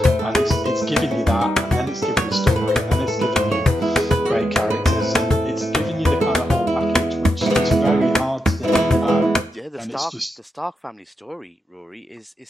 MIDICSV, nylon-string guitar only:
0, 0, Header, 1, 3, 480
1, 0, Start_track
1, 0, Tempo, 300000
1, 91, Time_signature, 4, 2, 24, 8
1, 15352, End_track
2, 0, Start_track
2, 0, Title_t, "Nylon-string guitar"
2, 0, Program_c, 0, 24
2, 57, Note_on_c, 0, 72, 106
2, 87, Note_on_c, 0, 45, 74
2, 101, Note_on_c, 0, 57, 52
2, 113, Note_on_c, 0, 64, 51
2, 299, Note_off_c, 0, 72, 0
2, 306, Note_on_c, 0, 69, 88
2, 325, Note_off_c, 0, 57, 0
2, 344, Note_on_c, 0, 57, 61
2, 558, Note_off_c, 0, 69, 0
2, 564, Note_on_c, 0, 68, 82
2, 798, Note_off_c, 0, 68, 0
2, 804, Note_on_c, 0, 71, 92
2, 1040, Note_off_c, 0, 71, 0
2, 1047, Note_on_c, 0, 72, 87
2, 1284, Note_off_c, 0, 57, 0
2, 1292, Note_off_c, 0, 72, 0
2, 1303, Note_on_c, 0, 57, 61
2, 1532, Note_off_c, 0, 64, 0
2, 1539, Note_on_c, 0, 59, 76
2, 1774, Note_on_c, 0, 61, 91
2, 1779, Note_off_c, 0, 59, 0
2, 1993, Note_off_c, 0, 57, 0
2, 2016, Note_off_c, 0, 61, 0
2, 2018, Note_off_c, 0, 45, 0
2, 2023, Note_on_c, 0, 62, 81
2, 2024, Note_on_c, 0, 55, 70
2, 2254, Note_off_c, 0, 62, 0
2, 2260, Note_on_c, 0, 63, 99
2, 2495, Note_on_c, 0, 64, 77
2, 2500, Note_off_c, 0, 63, 0
2, 2738, Note_off_c, 0, 64, 0
2, 2757, Note_on_c, 0, 66, 87
2, 2986, Note_off_c, 0, 66, 0
2, 2992, Note_on_c, 0, 67, 83
2, 3226, Note_on_c, 0, 62, 62
2, 3227, Note_off_c, 0, 67, 0
2, 3238, Note_on_c, 0, 69, 89
2, 3452, Note_off_c, 0, 55, 0
2, 3458, Note_on_c, 0, 54, 58
2, 3468, Note_off_c, 0, 69, 0
2, 3486, Note_on_c, 0, 73, 102
2, 3684, Note_off_c, 0, 54, 0
2, 3690, Note_on_c, 0, 55, 54
2, 3700, Note_off_c, 0, 73, 0
2, 3706, Note_on_c, 0, 71, 86
2, 3916, Note_off_c, 0, 62, 0
2, 3936, Note_off_c, 0, 55, 0
2, 3943, Note_on_c, 0, 45, 71
2, 3953, Note_off_c, 0, 71, 0
2, 3953, Note_on_c, 0, 72, 100
2, 4088, Note_off_c, 0, 72, 0
2, 4095, Note_on_c, 0, 71, 97
2, 4178, Note_on_c, 0, 57, 61
2, 4279, Note_off_c, 0, 71, 0
2, 4279, Note_on_c, 0, 72, 87
2, 4426, Note_off_c, 0, 72, 0
2, 4426, Note_on_c, 0, 74, 83
2, 4651, Note_off_c, 0, 74, 0
2, 4658, Note_on_c, 0, 71, 83
2, 4899, Note_off_c, 0, 71, 0
2, 4925, Note_on_c, 0, 69, 89
2, 5113, Note_off_c, 0, 57, 0
2, 5133, Note_on_c, 0, 57, 55
2, 5141, Note_on_c, 0, 71, 102
2, 5152, Note_off_c, 0, 69, 0
2, 5364, Note_off_c, 0, 71, 0
2, 5371, Note_on_c, 0, 72, 95
2, 5388, Note_on_c, 0, 44, 61
2, 5614, Note_off_c, 0, 72, 0
2, 5623, Note_off_c, 0, 44, 0
2, 5623, Note_on_c, 0, 73, 106
2, 5632, Note_on_c, 0, 41, 58
2, 5826, Note_off_c, 0, 57, 0
2, 5858, Note_off_c, 0, 41, 0
2, 5860, Note_off_c, 0, 45, 0
2, 5864, Note_on_c, 0, 40, 79
2, 5874, Note_off_c, 0, 73, 0
2, 5874, Note_on_c, 0, 71, 85
2, 6091, Note_on_c, 0, 56, 58
2, 6102, Note_off_c, 0, 71, 0
2, 6109, Note_on_c, 0, 64, 82
2, 6335, Note_on_c, 0, 68, 91
2, 6342, Note_off_c, 0, 64, 0
2, 6571, Note_on_c, 0, 71, 99
2, 6576, Note_off_c, 0, 68, 0
2, 6804, Note_on_c, 0, 68, 73
2, 6813, Note_off_c, 0, 71, 0
2, 7030, Note_off_c, 0, 56, 0
2, 7049, Note_on_c, 0, 56, 62
2, 7290, Note_off_c, 0, 40, 0
2, 7296, Note_on_c, 0, 41, 60
2, 7525, Note_on_c, 0, 71, 101
2, 7528, Note_off_c, 0, 68, 0
2, 7531, Note_off_c, 0, 41, 0
2, 7537, Note_on_c, 0, 44, 60
2, 7741, Note_off_c, 0, 56, 0
2, 7763, Note_off_c, 0, 71, 0
2, 7770, Note_on_c, 0, 72, 103
2, 7775, Note_off_c, 0, 44, 0
2, 7781, Note_on_c, 0, 45, 70
2, 7789, Note_on_c, 0, 57, 51
2, 7806, Note_on_c, 0, 60, 52
2, 7817, Note_on_c, 0, 64, 51
2, 8002, Note_off_c, 0, 57, 0
2, 8009, Note_off_c, 0, 72, 0
2, 8009, Note_on_c, 0, 71, 91
2, 8021, Note_on_c, 0, 57, 60
2, 8236, Note_off_c, 0, 71, 0
2, 8243, Note_on_c, 0, 69, 88
2, 8477, Note_off_c, 0, 69, 0
2, 8496, Note_on_c, 0, 69, 93
2, 8954, Note_off_c, 0, 57, 0
2, 8973, Note_on_c, 0, 57, 66
2, 9212, Note_off_c, 0, 69, 0
2, 9233, Note_on_c, 0, 44, 58
2, 9455, Note_off_c, 0, 44, 0
2, 9462, Note_on_c, 0, 41, 63
2, 9661, Note_off_c, 0, 57, 0
2, 9676, Note_off_c, 0, 60, 0
2, 9685, Note_off_c, 0, 41, 0
2, 9691, Note_on_c, 0, 40, 76
2, 9693, Note_off_c, 0, 45, 0
2, 9701, Note_on_c, 0, 71, 89
2, 9924, Note_on_c, 0, 56, 63
2, 9933, Note_off_c, 0, 71, 0
2, 9939, Note_on_c, 0, 69, 105
2, 10173, Note_off_c, 0, 69, 0
2, 10176, Note_off_c, 0, 64, 0
2, 10176, Note_on_c, 0, 68, 90
2, 10399, Note_off_c, 0, 68, 0
2, 10405, Note_on_c, 0, 65, 99
2, 10646, Note_off_c, 0, 65, 0
2, 10673, Note_on_c, 0, 64, 95
2, 10870, Note_off_c, 0, 56, 0
2, 10889, Note_on_c, 0, 56, 60
2, 11136, Note_on_c, 0, 59, 51
2, 11380, Note_off_c, 0, 64, 0
2, 11580, Note_off_c, 0, 56, 0
2, 11581, Note_off_c, 0, 40, 0
2, 11844, Note_off_c, 0, 59, 0
2, 11857, Note_on_c, 0, 47, 54
2, 11858, Note_on_c, 0, 52, 53
2, 11858, Note_on_c, 0, 56, 56
2, 11863, Note_on_c, 0, 59, 51
2, 11867, Note_on_c, 0, 64, 56
2, 11904, Note_off_c, 0, 47, 0
2, 11909, Note_off_c, 0, 56, 0
2, 11912, Note_off_c, 0, 52, 0
2, 11918, Note_off_c, 0, 59, 0
2, 11923, Note_on_c, 0, 47, 57
2, 11928, Note_off_c, 0, 64, 0
2, 11928, Note_on_c, 0, 56, 67
2, 11932, Note_on_c, 0, 52, 68
2, 11937, Note_on_c, 0, 59, 76
2, 11948, Note_on_c, 0, 64, 62
2, 11974, Note_off_c, 0, 47, 0
2, 11980, Note_off_c, 0, 52, 0
2, 11986, Note_off_c, 0, 56, 0
2, 11990, Note_off_c, 0, 59, 0
2, 11991, Note_off_c, 0, 64, 0
2, 11994, Note_on_c, 0, 47, 66
2, 12000, Note_on_c, 0, 52, 79
2, 12005, Note_on_c, 0, 56, 81
2, 12009, Note_on_c, 0, 59, 82
2, 12010, Note_on_c, 0, 64, 75
2, 12056, Note_off_c, 0, 47, 0
2, 12058, Note_off_c, 0, 56, 0
2, 12063, Note_off_c, 0, 52, 0
2, 12065, Note_off_c, 0, 59, 0
2, 12069, Note_off_c, 0, 64, 0
2, 12072, Note_on_c, 0, 40, 78
2, 12075, Note_on_c, 0, 47, 90
2, 12077, Note_on_c, 0, 56, 86
2, 12082, Note_on_c, 0, 52, 93
2, 12084, Note_on_c, 0, 59, 87
2, 12088, Note_on_c, 0, 64, 80
2, 12296, Note_off_c, 0, 64, 0
2, 12305, Note_off_c, 0, 59, 0
2, 12311, Note_off_c, 0, 40, 0
2, 12312, Note_off_c, 0, 47, 0
2, 12313, Note_off_c, 0, 56, 0
2, 12316, Note_off_c, 0, 52, 0
2, 12316, Note_on_c, 0, 64, 57
2, 12324, Note_on_c, 0, 59, 53
2, 12337, Note_on_c, 0, 56, 51
2, 12342, Note_on_c, 0, 52, 47
2, 12552, Note_off_c, 0, 64, 0
2, 12557, Note_off_c, 0, 59, 0
2, 12557, Note_on_c, 0, 40, 77
2, 12561, Note_off_c, 0, 52, 0
2, 12563, Note_off_c, 0, 56, 0
2, 12565, Note_on_c, 0, 47, 79
2, 12580, Note_on_c, 0, 52, 72
2, 12580, Note_on_c, 0, 56, 88
2, 12587, Note_on_c, 0, 59, 82
2, 12598, Note_on_c, 0, 64, 80
2, 12794, Note_off_c, 0, 40, 0
2, 12797, Note_off_c, 0, 47, 0
2, 12802, Note_off_c, 0, 64, 0
2, 12805, Note_off_c, 0, 52, 0
2, 12805, Note_off_c, 0, 56, 0
2, 12808, Note_off_c, 0, 59, 0
2, 12821, Note_on_c, 0, 64, 55
2, 12832, Note_on_c, 0, 59, 47
2, 12836, Note_on_c, 0, 56, 44
2, 12848, Note_on_c, 0, 52, 41
2, 13046, Note_off_c, 0, 64, 0
2, 13051, Note_off_c, 0, 59, 0
2, 13053, Note_off_c, 0, 56, 0
2, 13059, Note_off_c, 0, 52, 0
2, 13811, Note_on_c, 0, 47, 50
2, 13813, Note_on_c, 0, 52, 57
2, 13814, Note_on_c, 0, 59, 62
2, 13823, Note_on_c, 0, 56, 55
2, 13829, Note_on_c, 0, 64, 53
2, 13861, Note_off_c, 0, 47, 0
2, 13865, Note_off_c, 0, 56, 0
2, 13867, Note_off_c, 0, 52, 0
2, 13871, Note_off_c, 0, 64, 0
2, 13873, Note_off_c, 0, 59, 0
2, 13880, Note_on_c, 0, 47, 68
2, 13884, Note_on_c, 0, 56, 67
2, 13887, Note_on_c, 0, 52, 71
2, 13890, Note_on_c, 0, 64, 76
2, 13893, Note_on_c, 0, 59, 62
2, 13931, Note_off_c, 0, 47, 0
2, 13937, Note_off_c, 0, 52, 0
2, 13943, Note_off_c, 0, 59, 0
2, 13945, Note_off_c, 0, 56, 0
2, 13950, Note_on_c, 0, 47, 77
2, 13953, Note_off_c, 0, 64, 0
2, 13956, Note_on_c, 0, 52, 80
2, 13962, Note_on_c, 0, 59, 74
2, 13964, Note_on_c, 0, 56, 84
2, 13972, Note_on_c, 0, 64, 83
2, 14005, Note_off_c, 0, 47, 0
2, 14010, Note_off_c, 0, 56, 0
2, 14011, Note_off_c, 0, 52, 0
2, 14015, Note_off_c, 0, 59, 0
2, 14021, Note_on_c, 0, 40, 86
2, 14024, Note_on_c, 0, 47, 74
2, 14027, Note_off_c, 0, 64, 0
2, 14029, Note_on_c, 0, 56, 100
2, 14030, Note_on_c, 0, 52, 78
2, 14034, Note_on_c, 0, 59, 89
2, 14046, Note_on_c, 0, 64, 93
2, 14243, Note_off_c, 0, 64, 0
2, 14247, Note_off_c, 0, 40, 0
2, 14248, Note_off_c, 0, 47, 0
2, 14251, Note_off_c, 0, 56, 0
2, 14252, Note_off_c, 0, 52, 0
2, 14254, Note_off_c, 0, 59, 0
2, 14262, Note_on_c, 0, 64, 59
2, 14276, Note_on_c, 0, 59, 58
2, 14289, Note_on_c, 0, 56, 49
2, 14301, Note_on_c, 0, 52, 52
2, 14488, Note_off_c, 0, 64, 0
2, 14495, Note_off_c, 0, 59, 0
2, 14501, Note_off_c, 0, 56, 0
2, 14507, Note_off_c, 0, 52, 0
2, 14511, Note_on_c, 0, 40, 79
2, 14521, Note_on_c, 0, 47, 84
2, 14527, Note_on_c, 0, 56, 83
2, 14530, Note_on_c, 0, 52, 90
2, 14532, Note_on_c, 0, 59, 96
2, 14550, Note_on_c, 0, 64, 96
2, 14732, Note_off_c, 0, 40, 0
2, 14732, Note_off_c, 0, 64, 0
2, 14737, Note_off_c, 0, 47, 0
2, 14739, Note_off_c, 0, 59, 0
2, 14740, Note_off_c, 0, 56, 0
2, 14742, Note_off_c, 0, 52, 0
2, 14751, Note_on_c, 0, 64, 56
2, 14758, Note_on_c, 0, 59, 50
2, 14777, Note_on_c, 0, 56, 47
2, 14782, Note_on_c, 0, 52, 47
2, 14972, Note_off_c, 0, 56, 0
2, 14973, Note_off_c, 0, 64, 0
2, 14975, Note_off_c, 0, 52, 0
2, 14976, Note_off_c, 0, 59, 0
2, 15352, End_track
3, 0, Start_track
3, 0, Title_t, "Muted nylon-string guitar strokes"
3, 11600, Note_on_c, 9, 29, 67
3, 11760, Note_off_c, 9, 29, 0
3, 13069, Note_on_c, 9, 29, 64
3, 13229, Note_off_c, 9, 29, 0
3, 13534, Note_on_c, 9, 29, 70
3, 13694, Note_off_c, 9, 29, 0
3, 14986, Note_on_c, 9, 29, 65
3, 15146, Note_off_c, 9, 29, 0
3, 15352, End_track
0, 0, End_of_file